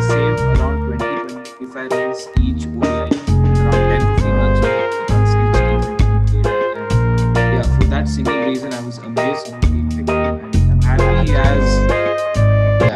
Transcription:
Already playing: A#1 A#4
0.09 F4 A#4 D5, closed hi-hat
0.37 C2, closed hi-hat
0.55 D2, kick, cross-stick, closed hi-hat
0.99 F4 A#4 D5, closed hi-hat
1.29 closed hi-hat
1.45 closed hi-hat
1.90 G4 A#4 D#5, closed hi-hat
2.19 A#4 D#5, closed hi-hat
2.37 D#2, kick
2.81 G4 A#4 D#5, snare
3.11 snare
3.27 F1 G#4, closed hi-hat
3.55 closed hi-hat
3.72 F4 G#4 C5, closed hi-hat
4.00 G1, closed hi-hat
4.18 G1 C5, kick, cross-stick, closed hi-hat
4.62 F4 G#4 A#4 C5, closed hi-hat
4.92 closed hi-hat
5.08 G#1 G#4, closed hi-hat
5.53 A#1 F4 G#4 C5, closed hi-hat
5.82 G#4 C5, muted clean electric guitar stroke, closed hi-hat
5.99 G#1 G#4, kick, cross-stick, closed hi-hat
6.27 closed hi-hat
6.44 F4 G#4 C5, closed hi-hat
6.75 A#4
6.90 A#1, closed hi-hat
7.18 closed hi-hat
7.35 F4 A#4 D5, closed hi-hat
7.63 C2, closed hi-hat
7.81 D2, kick, cross-stick, closed hi-hat
8.25 F4 A#4 D5, closed hi-hat
8.55 closed hi-hat
8.71 closed hi-hat
9.16 G4 A#4 D#5, closed hi-hat
9.45 A#4 D#5, closed hi-hat
9.62 D#2, kick, cross-stick, closed hi-hat
9.91 closed hi-hat
10.07 G4 A#4 D#5, closed hi-hat
10.53 F1, closed hi-hat
10.82 closed hi-hat
10.98 F4 G#4 C5, closed hi-hat
11.27 G1 C5, closed hi-hat
11.44 G1, kick, cross-stick, closed hi-hat
11.88 F4 G#4 C5 D#5, closed hi-hat
12.18 closed hi-hat
12.34 G#1 D5, closed hi-hat
12.80 A#1 F4 G#4 C5, closed hi-hat

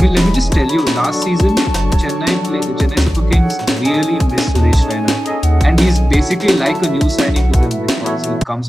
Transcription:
Already playing: E3 D#4 E4 G#4 B4 C#5 D#5
0.00 G#5
0.08 E1
0.17 B5, snare, closed hi-hat, open hi-hat
0.26 snare
0.34 G#5, closed hi-hat
0.50 D1 F#3 D4 F#4 A4 C#5 A5 C#6, kick, closed hi-hat
0.69 B5, closed hi-hat
0.79 snare
0.87 snare, closed hi-hat
0.96 snare
1.03 D4 F#4 A4 D5 C#6, closed hi-hat
1.13 closed hi-hat
1.22 A5, closed hi-hat
1.40 kick, closed hi-hat
1.49 closed hi-hat
1.57 snare, closed hi-hat
1.67 kick
1.74 F#1, snare, closed hi-hat
1.91 D1 D4 F#4 A4 C#5, kick, closed hi-hat
2.01 closed hi-hat
2.09 closed hi-hat
2.27 snare, closed hi-hat
2.43 D4 F#4 A4 D5, closed hi-hat
2.62 closed hi-hat
2.80 kick, closed hi-hat
2.89 closed hi-hat
2.97 D2, snare, closed hi-hat, open hi-hat
3.06 kick, snare
3.15 A1, closed hi-hat
3.31 B1 C#4 D#4 G#4 A4 C#5 F#5, kick, closed hi-hat
3.50 closed hi-hat
3.59 snare
3.67 snare, closed hi-hat
3.77 snare
3.83 D#4 G#4 A4 D#5 G#5, closed hi-hat
3.94 closed hi-hat
4.03 closed hi-hat
4.20 kick, closed hi-hat
4.29 G#5, closed hi-hat
4.38 snare, closed hi-hat
4.47 kick
4.55 D#2 A5, snare, closed hi-hat
4.71 B1 D#4 G#4 A4 C#5, kick, closed hi-hat
4.82 closed hi-hat
4.91 G#5, closed hi-hat
5.08 snare, closed hi-hat
5.24 D#4 G#4 A4 D#5, closed hi-hat
5.43 D#2 F#5, closed hi-hat
5.61 A1, kick, closed hi-hat
5.70 B1
5.78 G#5, snare, closed hi-hat, open hi-hat
5.87 snare
5.96 closed hi-hat
6.12 F#1 F#3 E4 F#4 A4 C#5 F#5, kick, closed hi-hat
6.31 closed hi-hat
6.40 snare
6.48 snare, closed hi-hat
6.58 snare
6.64 E4 F#4 A4 E5 A5, closed hi-hat
6.75 closed hi-hat
6.83 E5, closed hi-hat
7.01 kick, closed hi-hat
7.10 closed hi-hat
7.19 snare, closed hi-hat
7.28 kick
7.36 B1 F#5, snare, closed hi-hat
7.52 B1 E3 B3 E4 F#4 A4 B4 F#5, kick, closed hi-hat
7.63 closed hi-hat
7.71 E5, closed hi-hat
7.88 snare, closed hi-hat
7.98 snare
8.04 E4 F#4 A4 C#5, closed hi-hat
8.24 closed hi-hat
8.41 F#1, kick, closed hi-hat

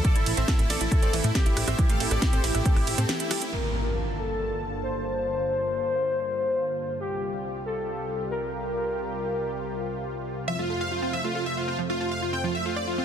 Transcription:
Already playing: E4
0.05 A3 C4 A4 D5, kick, closed hi-hat
0.15 A1 E4, closed hi-hat
0.26 A1 E4, open hi-hat, ride
0.37 A1 C4 C5 E5, closed hi-hat
0.48 E3 E4, kick, snare, closed hi-hat
0.59 A1 A3 E4, closed hi-hat
0.70 A1 A4 D5, snare, open hi-hat, ride
0.80 A1 E4, closed hi-hat
0.92 E4, kick, closed hi-hat
1.02 A1 C4 A4 D5, closed hi-hat
1.13 A1 E3 E4, open hi-hat, ride
1.24 A2 A3 E4, closed hi-hat
1.35 G4 A4, kick, snare, closed hi-hat
1.46 A1 E4, closed hi-hat
1.57 A1 E4, cross-stick, open hi-hat, ride
1.67 A1 C4 C5 E5, cross-stick, closed hi-hat
1.78 E3 E4, kick, closed hi-hat
1.89 A1 A3 A4 F5, closed hi-hat
2.00 A1 E4 A4, open hi-hat, ride
2.11 A1 E4 A4 D5, cross-stick, closed hi-hat
2.22 E4, kick, snare, closed hi-hat
2.33 A1 C4 A4 C5, closed hi-hat
2.44 A1 E3 E4, open hi-hat, ride
2.55 A1 A3 E4, cross-stick, closed hi-hat
2.65 C4 A4, kick, closed hi-hat
2.76 A1 E4, cross-stick, open hi-hat
2.87 A1 E4, open hi-hat, ride
2.98 A2 C4 A4, closed hi-hat
3.09 E3 E4, snare, closed hi-hat
3.20 A3 E4, closed hi-hat
3.31 E4 G4 A4, cross-stick, open hi-hat, ride
3.42 E4, closed hi-hat
3.52 G2 D3 A#3 F4 A#4 A5, impact
4.17 A4
4.83 C5
7.00 C2 C3 G3 G4
7.66 A4
8.31 A#4
10.48 F2 F3 A3 C5 E5
10.59 A3 F4
10.70 F4 A4
10.81 F4 F5
10.91 F4
11.02 C4 F4
11.13 F3 E5
11.24 A3 F4
11.35 F4 A4
11.46 F4 E5
11.57 F4
11.68 C4 F4
11.79 F3
11.89 A3 F4
12.00 F4 A4
12.11 F4 F5
12.22 F4
12.33 C4 G5
12.44 F3 F4
12.55 A3 E5
12.65 F4 A4
12.76 F4 D5
12.87 F4
12.98 C4 F4

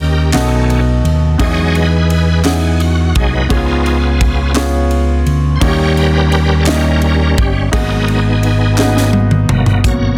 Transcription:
Already playing: D#2 D#3 C#4 D#4 G4 A#4 D#5
0.00 ride
0.33 B1 B2 D#3 A3 B3 C#4 D#4 F#4 A4 D#5, snare, clap, ride
0.70 ride
1.04 D#2, ride
1.38 E2 E3 F#3 G#3 B3 D#4 E4 G#4 C#5 D#5, kick, ride
1.75 B4, ride
2.10 B4, ride
2.44 B3 D#4 E4 G#4 F#5, snare, clap, ride
2.80 F#4, ride
3.15 C2 F#3 G#3 D#4 G#4, kick, ride
3.34 B4
3.49 C#2 C#3 F3 B3 C#4 D#4 F4 G#4 C#5, kick, ride
3.86 ride
4.21 kick, ride
4.54 B3 C#4 F4 G#4 C#5, snare, clap, ride
4.91 ride
5.26 D2, ride
5.56 C5
5.60 D#2 D#3 G3 A#3 C#4 D#4 F#4 G4 A#4 C#5, kick, ride
5.68 G4
5.97 B4, ride
6.32 B4, ride
6.60 A4
6.65 A#3 C#4 D#4 E4 D#5, snare, clap, ride
6.70 G4 A#4
7.02 A#4, ride
7.38 G1 G4, kick, ride
7.72 G#1 G#2 F#3 A#3 B3 D#4 F#4 G#4 A#4 D#5, kick, ride
7.78 B3
8.08 ride
8.43 ride
8.78 A#3 D#4 F#4 G#4 D#5, snare, clap
8.84 B3
8.97 snare
9.13 high tom
9.31 mid tom
9.49 G1 F#3 A#3 B3, mid tom
9.66 floor tom
9.84 G#1 B2 F#3 A#3 B3 C#4 F#4 A#4 C#5, kick, closed hi-hat

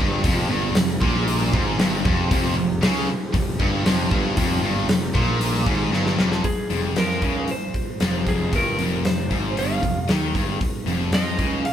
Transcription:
Already playing: F3 C4 G4
0.00 G1 G2
0.24 F1 F2, kick, open hi-hat
0.49 G1 G2
0.75 F1 F2, snare, open hi-hat
1.01 A#1 A#2, kick
1.28 open hi-hat
1.53 G#1 G#2, kick
1.78 G1 G2, snare, open hi-hat
2.05 F1 F2, kick
2.31 F1 F2, kick, open hi-hat
2.56 F1 F2
2.82 C#2 C#3, snare, open hi-hat
3.08 muted picked electric bass stroke, muted distorted electric guitar stroke
3.34 F1 F2, kick, open hi-hat
3.59 G1 G2, kick
3.85 F1 F2, snare, open hi-hat
4.11 G1 G2, kick
4.37 F1 F2, kick, open hi-hat
4.63 G1 G2
4.88 F1 F2, snare, open hi-hat
5.15 A#1 A#2, kick
5.41 open hi-hat
5.66 G#1 G#2, kick
5.92 G1 G2, snare
6.06 snare
6.19 F1 F2, snare
6.32 snare
6.44 G#4, muted picked electric bass stroke, muted distorted electric guitar stroke, kick, open hi-hat
6.70 F1 F2, open hi-hat
6.96 F2 F3 A#4, snare, open hi-hat
7.10 snare
7.22 C#2 C#3, kick, open hi-hat
7.48 C5, open hi-hat
7.74 kick, open hi-hat
8.00 F1 F2, snare, open hi-hat
8.27 G#4, kick, open hi-hat
8.53 G1 G2 A#4, kick, open hi-hat
8.78 F1 F2, open hi-hat
9.05 F1 F2 C5, snare, open hi-hat
9.31 G#1 G#2, kick, open hi-hat
9.57 G1 G2 F5, open hi-hat
9.82 F1 F2, kick, open hi-hat
10.08 D#2 D#3, snare, open hi-hat
10.34 G1 G2, kick, snare, open hi-hat
10.60 muted distorted electric guitar stroke, muted picked electric bass stroke, kick, open hi-hat
10.86 F1 F2, open hi-hat
11.12 F2 F3 D#5, snare, open hi-hat
11.38 C#2 C#3, kick, open hi-hat
11.65 F5, open hi-hat

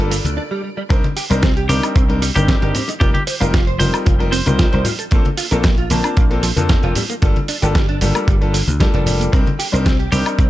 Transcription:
Already playing: G1 D5
0.00 F4 A4
0.11 A#3, open hi-hat, shaker
0.25 D2, closed hi-hat, high conga, shaker
0.37 D4
0.51 G3
0.63 G3
0.77 G3
0.89 C2 G3 C4 D4 D#4 A#4, kick, closed hi-hat, shaker
1.04 closed hi-hat, high bongo, high conga
1.17 G4, open hi-hat, shaker
1.30 C2 G3 C4 D4 D#4 A#4 C5, closed hi-hat, shaker
1.43 C4, kick, snare, closed hi-hat, shaker
1.57 G4, closed hi-hat
1.68 C2 G3 C4 D4 D#4 G4 A#4, open hi-hat, high conga, shaker
1.83 D#4, closed hi-hat, high woodblock, shaker
1.95 C2 C4, kick, closed hi-hat, shaker
2.09 G3 C4 D4 D#4 A#4, closed hi-hat
2.22 G3, open hi-hat, shaker
2.35 G1 G3 C4 D4 D#4 G4 A#4, closed hi-hat, high bongo, high conga, shaker
2.48 C4, kick, snare, closed hi-hat, shaker
2.61 G1 G3 C4 D4 D#4 G4 A#4, closed hi-hat, high bongo
2.75 C4, open hi-hat, low conga, shaker
2.88 D#4, closed hi-hat, high bongo, shaker
3.00 F1 G3 C4 D#4 F4 G4 A#4, kick, closed hi-hat, shaker
3.14 G4, closed hi-hat, high bongo, high conga
3.27 C5, open hi-hat, shaker
3.40 F1 G3 C4 D#4 F4 A#4 F5, closed hi-hat, shaker
3.53 F4, kick, snare, closed hi-hat, shaker
3.67 C5, closed hi-hat
3.79 F1 G3 C4 D#4 F4 A#4 C5, open hi-hat, high conga, shaker
3.93 A4, closed hi-hat, high woodblock, shaker
4.06 F1 F4, kick, closed hi-hat, shaker
4.19 G3 C4 D#4 F4 A#4, closed hi-hat
4.32 C4 C5, open hi-hat, shaker
4.46 C2 G3 C4 D#4 F4 A#4, closed hi-hat, high conga, shaker
4.59 F4, kick, snare, closed hi-hat, shaker
4.72 C2 G3 C4 D#4 F4 A#4 C5, closed hi-hat, high bongo
4.85 F4, open hi-hat, low conga, shaker
4.99 A4, closed hi-hat, shaker
5.11 A#1 A#3 C4 D4 F4 A4, kick, closed hi-hat, shaker
5.25 closed hi-hat, high bongo, high conga
5.37 F4, open hi-hat, shaker
5.51 A#1 A#3 C4 D4 F4 A4 A#4, closed hi-hat, shaker
5.64 A#3, kick, snare, closed hi-hat, shaker
5.78 F4, closed hi-hat
5.90 A#1 A#3 C4 D4 F4 A5, open hi-hat, high conga, shaker
6.04 D4, closed hi-hat, high woodblock, shaker
6.17 A#1 A#3, kick, closed hi-hat, shaker
6.30 A#3 C4 D4 F4 A4, closed hi-hat
6.43 F3, open hi-hat, shaker
6.56 F2 A#3 C4 D4 F4 A4, closed hi-hat, high bongo, high conga, shaker
6.69 A#3, kick, snare, closed hi-hat, shaker
6.83 F1 A#3 C4 D4 F4 A4, closed hi-hat, high bongo
6.95 G3, open hi-hat, low conga, shaker
7.10 A#3, closed hi-hat, high bongo, shaker
7.22 G1 G3 A#3 D4 F4 A4, kick, closed hi-hat, shaker
7.36 closed hi-hat, high bongo, high conga
7.48 D4, open hi-hat, shaker
7.62 G1 G3 A#3 D4 F4 G4 A4, closed hi-hat, shaker
7.75 G3, kick, snare, closed hi-hat, shaker
7.89 D4, closed hi-hat
8.01 G1 G3 A#3 D4 F4 A4, open hi-hat, high conga, shaker
8.15 A#3, closed hi-hat, high woodblock, shaker
8.27 G1 G3, kick, closed hi-hat, shaker
8.41 G3 A#3 D4 F4 A4, closed hi-hat
8.54 D3, open hi-hat, shaker
8.68 D2, closed hi-hat, high conga, shaker
8.80 G3 A#3 D4 F4 A4, kick, snare, closed hi-hat, shaker
8.93 F1 G3 A#3 D4 F4 A4, closed hi-hat, high bongo
9.06 G3, open hi-hat, low conga, shaker
9.20 A#3, closed hi-hat, shaker
9.32 C2 G3 C4 D4 D#4 A#4, kick, closed hi-hat, shaker
9.46 closed hi-hat, high bongo, high conga
9.59 G4, open hi-hat, shaker
9.72 C2 G3 C4 D4 D#4 A#4 C5, closed hi-hat, shaker
9.85 C4, kick, snare, closed hi-hat, shaker
9.99 G4, closed hi-hat
10.11 C2 G3 C4 D4 D#4 G4 A#4, open hi-hat, high conga, shaker
10.26 D#4, closed hi-hat, high woodblock, shaker
10.39 C2 C4, kick, closed hi-hat, shaker

